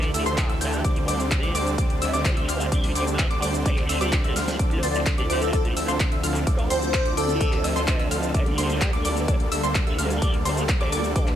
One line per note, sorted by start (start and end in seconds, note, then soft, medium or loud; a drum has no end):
0.00 0.12 D2 loud
0.00 0.81 D3 medium
0.00 0.11 E3 medium
0.00 0.11 A3 medium
0.00 0.11 D4 medium
0.00 0.80 D4 medium
0.00 0.81 E4 medium
0.00 4.55 G4 medium
0.00 0.11 A4 medium
0.00 0.11 D5 medium
0.00 0.81 E5 medium
0.00 0.11 D6 medium
0.00 clap soft
0.00 closed hi-hat soft
0.14 0.24 D2 medium
0.14 0.24 E3 medium
0.14 0.24 A3 medium
0.14 0.24 D4 medium
0.14 0.24 A4 medium
0.14 0.24 E5 medium
0.14 0.24 E6 medium
0.14 open hi-hat loud
0.14 cabasa medium
0.26 0.47 D2 loud
0.26 0.46 E3 loud
0.26 0.46 A3 medium
0.26 0.46 D4 medium
0.26 0.46 A4 medium
0.26 0.46 C5 loud
0.26 0.46 C6 loud
0.26 closed hi-hat soft
0.26 cabasa soft
0.38 kick loud
0.38 clap loud
0.38 closed hi-hat medium
0.38 cabasa soft
0.49 0.59 D2 medium
0.49 0.58 E3 medium
0.49 0.58 A3 medium
0.49 0.58 D4 medium
0.49 0.58 A4 medium
0.49 0.58 E5 medium
0.49 0.58 E6 medium
0.49 closed hi-hat soft
0.61 0.82 D2 loud
0.61 0.81 E3 medium
0.61 0.81 A3 medium
0.61 0.81 D4 medium
0.61 0.81 A4 medium
0.61 0.81 G5 medium
0.61 0.81 G6 medium
0.61 open hi-hat loud
0.61 cabasa medium
0.73 closed hi-hat soft
0.73 cabasa soft
0.84 1.06 D2 loud
0.84 1.05 G3 medium
0.84 1.05 C4 medium
0.84 1.05 D4 medium
0.84 11.35 D4 medium
0.84 1.05 C5 medium
0.84 8.31 C5 medium
0.84 1.05 D5 loud
0.84 1.05 D6 loud
0.84 kick loud
0.84 closed hi-hat medium
0.84 cabasa soft
0.96 closed hi-hat soft
1.08 1.41 D2 loud
1.08 1.40 G3 medium
1.08 1.40 C4 medium
1.08 1.40 D4 medium
1.08 1.40 C5 medium
1.08 1.40 D5 medium
1.08 1.40 D6 medium
1.08 open hi-hat loud
1.08 cabasa medium
1.20 closed hi-hat soft
1.20 cabasa soft
1.31 kick loud
1.31 clap loud
1.31 closed hi-hat loud
1.31 cabasa soft
1.43 1.52 D2 medium
1.43 1.52 G3 medium
1.43 1.52 C4 medium
1.43 1.52 D4 medium
1.43 1.52 C5 medium
1.43 1.52 D5 loud
1.43 1.52 D6 loud
1.43 closed hi-hat soft
1.55 1.76 D2 loud
1.55 1.75 G3 loud
1.55 1.75 C4 medium
1.55 1.75 D4 medium
1.55 1.75 C5 medium
1.55 1.75 D5 loud
1.55 1.75 D6 loud
1.55 open hi-hat loud
1.55 cabasa medium
1.67 closed hi-hat soft
1.67 cabasa soft
1.78 1.99 D2 loud
1.78 1.99 G3 medium
1.78 1.99 C4 medium
1.78 1.99 D4 medium
1.78 1.99 C5 medium
1.78 1.99 D5 medium
1.78 1.99 D6 loud
1.78 kick loud
1.78 closed hi-hat medium
1.78 cabasa soft
1.90 closed hi-hat soft
2.02 2.11 D2 loud
2.02 2.12 G3 medium
2.02 2.12 C4 medium
2.02 2.12 D4 medium
2.02 2.12 C5 medium
2.02 2.12 E5 medium
2.02 2.12 E6 medium
2.02 open hi-hat loud
2.02 cabasa medium
2.13 2.34 D2 loud
2.13 2.33 G3 loud
2.13 2.33 C4 medium
2.13 2.33 D4 medium
2.13 2.33 C5 medium
2.13 2.33 D5 loud
2.13 2.33 D6 loud
2.13 closed hi-hat soft
2.13 cabasa soft
2.25 kick loud
2.25 clap loud
2.25 closed hi-hat medium
2.25 cabasa soft
2.37 2.46 D2 medium
2.37 2.46 G3 medium
2.37 2.46 C4 medium
2.37 2.46 D4 medium
2.37 2.46 C5 medium
2.37 2.46 E5 medium
2.37 2.46 E6 medium
2.37 closed hi-hat soft
2.48 2.70 D2 loud
2.48 2.68 G3 medium
2.48 2.68 C4 medium
2.48 2.68 D4 medium
2.48 2.68 C5 medium
2.48 2.68 F5 medium
2.48 2.69 F6 medium
2.48 open hi-hat loud
2.48 cabasa medium
2.60 closed hi-hat soft
2.60 cabasa soft
2.72 2.93 D2 loud
2.72 2.93 G3 medium
2.72 2.93 C4 medium
2.72 2.93 D4 medium
2.72 2.93 C5 medium
2.72 2.93 D6 loud
2.72 kick loud
2.72 closed hi-hat loud
2.72 cabasa soft
2.84 open hi-hat medium
2.95 3.28 D2 medium
2.95 3.28 G3 medium
2.95 3.28 C4 medium
2.95 3.28 D4 medium
2.95 3.28 C5 medium
2.95 3.28 D5 medium
2.95 3.28 D6 medium
2.95 open hi-hat loud
2.95 cabasa medium
3.07 closed hi-hat soft
3.07 cabasa soft
3.19 kick loud
3.19 clap loud
3.19 closed hi-hat loud
3.19 cabasa soft
3.30 3.40 D2 medium
3.30 3.39 G3 medium
3.30 3.39 C4 medium
3.30 3.39 D4 medium
3.30 3.39 C5 medium
3.30 3.39 D5 loud
3.30 3.39 D6 medium
3.30 closed hi-hat soft
3.42 3.63 D2 loud
3.42 3.63 G3 medium
3.42 3.63 C4 medium
3.42 3.63 D4 medium
3.42 3.63 C5 medium
3.42 3.63 D5 loud
3.42 3.63 D6 loud
3.42 open hi-hat loud
3.42 cabasa medium
3.54 closed hi-hat soft
3.54 cabasa soft
3.65 3.87 D2 loud
3.65 3.86 G3 medium
3.65 3.86 C4 medium
3.65 3.86 D4 medium
3.65 3.86 C5 medium
3.65 3.86 D5 loud
3.65 3.86 D6 loud
3.65 kick loud
3.65 closed hi-hat loud
3.65 cabasa soft
3.77 clap soft
3.77 closed hi-hat soft
3.89 3.98 D2 loud
3.89 3.99 G3 medium
3.89 3.99 C4 medium
3.89 3.99 D4 medium
3.89 3.99 C5 medium
3.89 3.99 E5 medium
3.89 3.99 E6 medium
3.89 open hi-hat loud
3.89 cabasa medium
4.01 4.22 D2 loud
4.01 4.21 G3 loud
4.01 4.21 C4 medium
4.01 4.21 D4 medium
4.01 4.21 C5 medium
4.01 4.21 D5 loud
4.01 4.21 D6 loud
4.01 closed hi-hat soft
4.01 cabasa soft
4.12 kick loud
4.12 clap loud
4.12 closed hi-hat loud
4.12 cabasa soft
4.24 4.34 D2 loud
4.24 4.33 G3 medium
4.24 4.33 C4 medium
4.24 4.33 D4 medium
4.24 4.33 C5 medium
4.24 4.33 E5 medium
4.24 4.33 E6 medium
4.24 closed hi-hat soft
4.36 4.57 D2 loud
4.36 4.56 G3 medium
4.36 4.56 C4 medium
4.36 4.56 D4 medium
4.36 4.56 C5 medium
4.36 4.56 F5 medium
4.36 4.56 F6 medium
4.36 snare medium
4.36 open hi-hat loud
4.36 cabasa medium
4.48 snare medium
4.48 closed hi-hat soft
4.48 cabasa soft
4.59 4.81 D2 loud
4.59 11.35 D3 medium
4.59 4.80 F3 medium
4.59 4.80 C4 medium
4.59 4.80 D4 medium
4.59 8.31 E4 medium
4.59 8.31 F4 medium
4.59 4.80 A4 medium
4.59 4.80 D5 loud
4.59 4.80 D6 loud
4.59 kick loud
4.59 closed hi-hat loud
4.59 cabasa soft
4.71 closed hi-hat soft
4.83 5.16 D2 medium
4.83 5.15 F3 medium
4.83 5.15 C4 medium
4.83 5.15 D4 medium
4.83 5.15 A4 medium
4.83 5.15 C5 medium
4.83 4.99 D5 medium
4.83 5.15 C6 medium
4.83 open hi-hat loud
4.83 cabasa medium
4.95 closed hi-hat soft
4.95 cabasa soft
5.06 kick loud
5.06 clap loud
5.06 closed hi-hat loud
5.06 cabasa soft
5.18 5.27 D2 medium
5.18 5.27 F3 medium
5.18 5.27 C4 medium
5.18 5.27 D4 medium
5.18 5.27 A4 medium
5.18 5.27 D5 medium
5.18 5.27 D6 loud
5.18 closed hi-hat soft
5.30 5.51 D2 loud
5.30 5.50 F3 medium
5.30 5.50 C4 medium
5.30 5.50 D4 medium
5.30 5.50 A4 medium
5.30 5.39 C5 medium
5.30 5.50 D5 loud
5.30 5.50 D6 loud
5.30 open hi-hat loud
5.30 cabasa medium
5.41 5.49 A4 medium
5.41 closed hi-hat soft
5.41 cabasa soft
5.53 5.74 D2 loud
5.53 5.74 F3 medium
5.53 5.74 C4 medium
5.53 5.61 A4 medium
5.53 5.74 D6 medium
5.53 kick loud
5.53 closed hi-hat loud
5.53 cabasa soft
5.65 closed hi-hat soft
5.77 5.86 D2 loud
5.77 5.87 F3 medium
5.77 5.87 C4 medium
5.77 5.87 D4 medium
5.77 5.87 A4 medium
5.77 5.87 E5 medium
5.77 5.87 E6 medium
5.77 open hi-hat loud
5.77 cabasa medium
5.88 6.09 D2 loud
5.88 6.08 F3 loud
5.88 6.08 C4 medium
5.88 6.08 D4 medium
5.88 6.08 A4 medium
5.88 6.08 C5 loud
5.88 6.08 C6 loud
5.88 closed hi-hat soft
5.88 cabasa soft
6.00 kick loud
6.00 clap loud
6.00 closed hi-hat loud
6.00 cabasa soft
6.12 6.21 D2 medium
6.12 6.21 F3 medium
6.12 6.21 C4 medium
6.12 6.21 D4 medium
6.12 6.21 A4 medium
6.12 6.21 E5 medium
6.12 6.21 E6 medium
6.12 closed hi-hat soft
6.23 6.45 D2 loud
6.23 6.43 F3 medium
6.23 6.43 C4 medium
6.23 6.43 D4 medium
6.23 6.43 A4 medium
6.23 6.43 F5 medium
6.23 6.43 F6 medium
6.23 open hi-hat loud
6.23 cabasa medium
6.35 closed hi-hat soft
6.35 cabasa soft
6.47 6.68 D2 loud
6.47 6.68 F3 medium
6.47 6.68 C4 medium
6.47 6.68 D4 medium
6.47 6.68 A4 medium
6.47 6.68 D5 loud
6.47 6.68 D6 loud
6.47 kick loud
6.47 closed hi-hat medium
6.47 cabasa soft
6.59 closed hi-hat soft
6.70 7.03 D2 medium
6.70 7.03 F3 medium
6.70 7.03 C4 medium
6.70 7.03 D4 medium
6.70 7.03 A4 medium
6.70 7.03 C5 medium
6.70 7.15 C5 loud
6.70 7.03 C6 medium
6.70 open hi-hat loud
6.70 cabasa medium
6.82 closed hi-hat soft
6.82 cabasa soft
6.94 kick loud
6.94 clap loud
6.94 closed hi-hat medium
6.94 cabasa soft
7.05 7.15 D2 loud
7.05 7.14 F3 medium
7.05 7.14 C4 medium
7.05 7.14 D4 medium
7.05 7.14 A4 medium
7.05 7.14 D5 loud
7.05 7.14 D6 loud
7.05 closed hi-hat soft
7.17 7.38 D2 loud
7.17 7.38 F3 loud
7.17 7.38 C4 medium
7.17 7.38 D4 medium
7.17 7.38 A4 medium
7.17 7.64 A4 medium
7.17 7.38 D5 loud
7.17 7.38 D6 loud
7.17 open hi-hat loud
7.17 cabasa medium
7.29 closed hi-hat soft
7.29 cabasa soft
7.41 7.62 D2 loud
7.41 7.61 F3 medium
7.41 7.61 C4 medium
7.41 7.61 D4 medium
7.41 7.61 D5 loud
7.41 7.61 D6 medium
7.41 kick loud
7.41 closed hi-hat medium
7.41 cabasa soft
7.52 clap soft
7.52 closed hi-hat soft
7.64 7.74 D2 loud
7.64 7.74 F3 medium
7.64 7.74 C4 medium
7.64 7.74 D4 medium
7.64 7.74 A4 medium
7.64 7.74 E5 medium
7.64 7.74 E6 medium
7.64 open hi-hat loud
7.64 cabasa medium
7.76 7.97 D2 loud
7.76 7.96 F3 loud
7.76 7.96 C4 medium
7.76 7.96 D4 medium
7.76 7.96 A4 medium
7.76 7.96 C5 loud
7.76 7.96 C6 loud
7.76 closed hi-hat soft
7.76 cabasa soft
7.88 kick loud
7.88 clap loud
7.88 closed hi-hat medium
7.88 cabasa soft
7.99 8.09 D2 medium
7.99 8.08 F3 medium
7.99 8.08 C4 medium
7.99 8.08 D4 medium
7.99 8.08 A4 medium
7.99 8.08 E5 medium
7.99 8.08 E6 medium
7.99 closed hi-hat soft
8.11 8.32 D2 loud
8.11 8.31 F3 medium
8.11 8.31 C4 medium
8.11 8.31 D4 medium
8.11 8.31 A4 medium
8.11 8.31 F5 medium
8.11 8.31 F6 medium
8.11 open hi-hat loud
8.11 cabasa medium
8.23 closed hi-hat soft
8.23 cabasa soft
8.34 8.56 D2 loud
8.34 8.55 G3 medium
8.34 8.55 A#3 medium
8.34 11.35 A#3 medium
8.34 8.55 D4 medium
8.34 11.35 G4 medium
8.34 11.35 A4 medium
8.34 8.55 A4 medium
8.34 8.55 D5 loud
8.34 8.55 D6 loud
8.34 kick loud
8.34 closed hi-hat medium
8.34 cabasa soft
8.46 closed hi-hat soft
8.58 8.91 D2 loud
8.58 8.90 G3 medium
8.58 8.90 A#3 medium
8.58 8.90 D4 medium
8.58 8.90 A4 medium
8.58 8.90 C5 medium
8.58 8.90 C6 medium
8.58 open hi-hat loud
8.58 cabasa medium
8.70 closed hi-hat soft
8.70 cabasa soft
8.81 kick loud
8.81 clap loud
8.81 closed hi-hat medium
8.81 cabasa soft
8.93 9.02 D2 loud
8.93 9.02 G3 medium
8.93 9.02 A#3 medium
8.93 9.02 D4 medium
8.93 9.02 A4 medium
8.93 9.02 D5 medium
8.93 9.02 D6 loud
8.93 closed hi-hat soft
9.05 9.26 D2 loud
9.05 9.25 G3 loud
9.05 9.25 A#3 medium
9.05 9.25 D4 medium
9.05 9.25 A4 medium
9.05 9.25 D5 loud
9.05 9.25 D6 loud
9.05 open hi-hat loud
9.05 cabasa medium
9.17 closed hi-hat soft
9.17 cabasa soft
9.28 9.49 D2 loud
9.28 9.49 G3 medium
9.28 9.49 A#3 medium
9.28 9.49 D4 medium
9.28 9.49 A4 medium
9.28 9.49 D5 loud
9.28 9.49 D6 loud
9.28 kick loud
9.28 closed hi-hat medium
9.28 cabasa soft
9.40 closed hi-hat soft
9.52 9.61 D2 loud
9.52 9.62 G3 medium
9.52 9.62 A#3 medium
9.52 9.62 D4 medium
9.52 9.62 A4 medium
9.52 9.62 E5 medium
9.52 9.62 E6 medium
9.52 open hi-hat loud
9.52 cabasa medium
9.63 9.84 D2 loud
9.63 9.83 G3 loud
9.63 9.83 A#3 medium
9.63 9.83 D4 medium
9.63 9.83 A4 medium
9.63 9.83 C5 loud
9.63 9.83 C6 loud
9.63 closed hi-hat soft
9.63 cabasa soft
9.75 kick loud
9.75 clap loud
9.75 closed hi-hat medium
9.75 cabasa soft
9.87 9.96 D2 medium
9.87 9.96 G3 medium
9.87 9.96 A#3 medium
9.87 9.96 D4 medium
9.87 9.96 A4 medium
9.87 9.96 E5 medium
9.87 9.96 E6 medium
9.87 closed hi-hat soft
9.98 10.20 D2 loud
9.98 10.18 G3 medium
9.98 10.18 A#3 medium
9.98 10.18 D4 medium
9.98 10.18 A4 medium
9.98 10.18 F5 medium
9.98 10.18 F6 medium
9.98 open hi-hat loud
9.98 cabasa medium
10.10 closed hi-hat soft
10.10 cabasa soft
10.22 10.43 D2 loud
10.22 10.43 G3 medium
10.22 10.43 A#3 medium
10.22 10.43 D4 medium
10.22 10.43 A4 medium
10.22 10.43 D5 loud
10.22 10.43 D6 loud
10.22 kick loud
10.22 closed hi-hat medium
10.22 cabasa soft
10.34 closed hi-hat soft
10.45 10.78 D2 loud
10.45 10.78 G3 medium
10.45 10.78 A#3 medium
10.45 10.78 D4 medium
10.45 10.78 A4 medium
10.45 10.78 C5 medium
10.45 10.78 C6 medium
10.45 open hi-hat loud
10.45 cabasa medium
10.57 closed hi-hat soft
10.57 cabasa soft
10.69 kick loud
10.69 clap loud
10.69 closed hi-hat medium
10.69 cabasa soft
10.81 10.90 D2 medium
10.81 10.89 G3 medium
10.81 10.89 A#3 medium
10.81 10.89 D4 medium
10.81 10.89 A4 medium
10.81 10.89 D5 medium
10.81 10.89 D6 loud
10.81 closed hi-hat soft
10.92 11.13 D2 loud
10.92 11.13 G3 loud
10.92 11.13 A#3 medium
10.92 11.13 D4 medium
10.92 11.13 A4 medium
10.92 11.13 D5 loud
10.92 11.13 D6 loud
10.92 open hi-hat loud
10.92 cabasa medium
11.04 closed hi-hat soft
11.04 cabasa soft
11.16 11.35 D2 loud
11.16 11.35 G3 medium
11.16 11.35 A#3 medium
11.16 11.35 A4 medium
11.16 11.35 D5 loud
11.16 11.35 D6 loud
11.16 kick loud
11.16 closed hi-hat medium
11.16 cabasa soft
11.27 clap soft
11.27 closed hi-hat soft